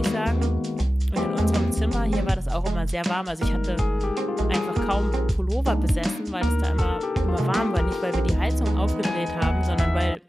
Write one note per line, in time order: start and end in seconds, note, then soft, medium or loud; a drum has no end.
0.00 0.68 D#3 loud
0.00 0.68 G#3 medium
0.00 0.68 A#3 loud
0.00 0.69 B3 medium
0.00 0.69 F#4 loud
0.00 closed hi-hat medium
0.04 finger snap medium
0.04 snare loud
0.04 maracas medium
0.26 0.58 D#2 medium
0.26 snare soft
0.26 closed hi-hat soft
0.26 maracas soft
0.42 0.60 A#3 medium
0.42 closed hi-hat medium
0.42 maracas soft
0.64 closed hi-hat soft
0.64 maracas soft
0.78 1.11 C2 loud
0.78 muted clean electric guitar stroke soft
0.78 closed hi-hat medium
0.78 maracas medium
1.00 closed hi-hat soft
1.00 maracas soft
1.16 1.26 E2 soft
1.16 2.20 E3 medium
1.16 2.21 G#3 medium
1.16 2.21 A#3 medium
1.16 1.35 C4 medium
1.16 2.21 C4 medium
1.16 2.22 G4 medium
1.16 closed hi-hat medium
1.16 maracas soft
1.37 1.70 E2 medium
1.37 1.51 G#3 medium
1.37 closed hi-hat soft
1.37 maracas soft
1.53 1.72 A#3 medium
1.53 finger snap medium
1.53 snare medium
1.53 closed hi-hat medium
1.53 maracas medium
1.75 1.90 D2 medium
1.75 closed hi-hat soft
1.75 maracas soft
1.91 2.24 G1 medium
1.91 muted clean electric guitar stroke soft
1.91 closed hi-hat medium
1.91 maracas soft
2.12 2.26 C4 medium
2.12 snare soft
2.12 closed hi-hat soft
2.12 maracas soft
2.29 2.93 F1 loud
2.29 kick loud
2.29 closed hi-hat medium
2.29 maracas medium
2.50 closed hi-hat soft
2.50 maracas soft
2.65 2.84 G#3 medium
2.65 closed hi-hat medium
2.65 maracas soft
2.88 closed hi-hat soft
2.88 maracas soft
3.04 finger snap medium
3.04 snare loud
3.04 closed hi-hat medium
3.04 maracas medium
3.25 3.33 G1 soft
3.25 closed hi-hat soft
3.25 maracas soft
3.41 3.74 G1 medium
3.41 3.94 G3 medium
3.41 3.94 G#3 soft
3.41 3.60 A#3 medium
3.41 3.94 D#4 medium
3.41 3.80 A#4 medium
3.41 kick medium
3.41 closed hi-hat medium
3.64 closed hi-hat soft
3.64 maracas soft
3.78 4.11 G1 loud
3.78 4.05 G#4 loud
3.78 muted clean electric guitar stroke soft
3.78 kick medium
3.78 closed hi-hat medium
3.78 maracas medium
4.00 4.30 G4 medium
4.00 closed hi-hat soft
4.00 maracas soft
4.17 4.35 C4 medium
4.17 closed hi-hat medium
4.28 4.54 F4 medium
4.37 4.52 A#1 medium
4.37 4.52 G#3 medium
4.37 closed hi-hat soft
4.37 maracas soft
4.54 4.80 G#4 medium
4.54 finger snap medium
4.54 snare loud
4.54 closed hi-hat medium
4.54 maracas medium
4.75 4.89 A#3 medium
4.75 5.14 A#4 medium
4.75 kick medium
4.75 closed hi-hat soft
4.75 maracas soft
4.91 5.31 A#1 medium
4.91 muted clean electric guitar stroke soft
4.91 open hi-hat soft
4.91 maracas soft
5.12 5.27 C4 medium
5.12 closed hi-hat soft
5.12 maracas soft
5.29 5.92 C2 loud
5.29 kick loud
5.29 closed hi-hat medium
5.29 maracas medium
5.50 closed hi-hat soft
5.50 maracas soft
5.65 5.85 G#3 medium
5.65 8.25 A#3 soft
5.65 8.26 D4 medium
5.65 8.25 D#4 medium
5.65 closed hi-hat medium
5.65 maracas soft
5.88 kick loud
5.88 closed hi-hat soft
5.88 maracas soft
6.03 finger snap medium
6.03 snare loud
6.03 closed hi-hat medium
6.03 maracas medium
6.25 6.33 D2 soft
6.25 closed hi-hat soft
6.25 maracas soft
6.41 6.92 D2 medium
6.41 6.60 A#3 medium
6.41 6.76 A#4 loud
6.41 closed hi-hat medium
6.64 closed hi-hat soft
6.64 maracas soft
6.78 7.05 A4 medium
6.78 muted clean electric guitar stroke soft
6.78 kick medium
6.78 closed hi-hat medium
6.78 maracas medium
7.01 7.29 G4 medium
7.01 closed hi-hat soft
7.01 maracas soft
7.16 7.35 D#2 medium
7.16 7.35 C4 medium
7.16 kick medium
7.16 closed hi-hat medium
7.28 7.54 F4 medium
7.37 7.52 C3 medium
7.37 7.51 G#3 medium
7.37 closed hi-hat soft
7.37 maracas soft
7.54 7.64 C2 soft
7.54 7.72 A#3 medium
7.54 7.77 G4 medium
7.54 finger snap medium
7.54 snare medium
7.54 closed hi-hat medium
7.54 maracas medium
7.75 7.90 C2 medium
7.75 kick medium
7.75 closed hi-hat soft
7.75 maracas soft
7.79 8.14 A#4 medium
7.91 muted clean electric guitar stroke soft
7.91 open hi-hat soft
7.91 maracas soft
8.12 8.27 A#1 medium
8.12 8.26 C4 medium
8.12 closed hi-hat soft
8.12 maracas soft
8.29 8.92 C#2 loud
8.29 10.15 D#3 medium
8.29 8.81 E3 medium
8.29 10.15 G#3 medium
8.29 10.15 B3 medium
8.29 8.81 B3 medium
8.29 10.15 D#4 medium
8.29 8.82 D#4 medium
8.29 kick loud
8.29 closed hi-hat medium
8.29 maracas medium
8.50 closed hi-hat medium
8.50 maracas soft
8.65 8.85 G#3 medium
8.65 closed hi-hat medium
8.65 maracas soft
8.88 closed hi-hat soft
8.88 maracas soft
9.03 9.39 G#5 loud
9.03 finger snap medium
9.03 snare loud
9.03 closed hi-hat medium
9.03 maracas medium
9.26 9.33 D#2 soft
9.26 closed hi-hat soft
9.26 maracas soft
9.41 9.74 D#2 medium
9.41 9.60 A#3 medium
9.41 9.81 F#5 loud
9.41 kick medium
9.41 closed hi-hat medium
9.63 closed hi-hat soft
9.63 maracas soft
9.78 10.11 D#2 loud
9.78 10.14 E5 loud
9.78 muted clean electric guitar stroke soft
9.78 kick loud
9.78 closed hi-hat medium
9.78 maracas medium
10.00 closed hi-hat soft
10.00 maracas soft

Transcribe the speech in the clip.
ich sagen. Und in unserem Zimmer hier war das auch immer sehr warm. Also ich hatte einfach kaum Pullover besessen, weil es da immer, immer warm war. Nicht, weil wir die Heizung aufgedreht haben, sondern weil